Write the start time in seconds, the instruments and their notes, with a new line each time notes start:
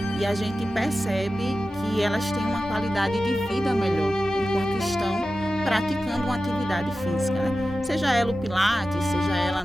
Already playing: cello G2, viola A#3, violin G4 G6
0.28 viola A#3, violin G4
0.75 cello G2
1.24 viola A#3, violin G4
1.71 cello G2, viola D4, violin D4 D5
2.16 violin D5
2.61 cello G2, violin D5
3.06 viola A#4, violin A#4 D5
3.49 cello G2, violin G4 D5, viola G4
3.93 violin D5
4.35 cello G2, violin D5
4.78 viola F4, violin F4 D5
5.22 cello G2, viola D#4, violin D#4 C5
5.65 violin C5
6.09 cello G2, viola D4, violin D4 C5
6.53 violin C5
6.97 cello G2, viola C4, violin C4 C5
7.40 violin C5
7.83 cello G2, violin C5
8.28 violin C5
8.72 cello F#2, viola D4, violin D4 C5
9.14 violin C5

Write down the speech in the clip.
e a gente percebe que elas têm uma qualidade de vida melhor enquanto estão praticando uma atividade física, né? Seja ela o Pilates, seja ela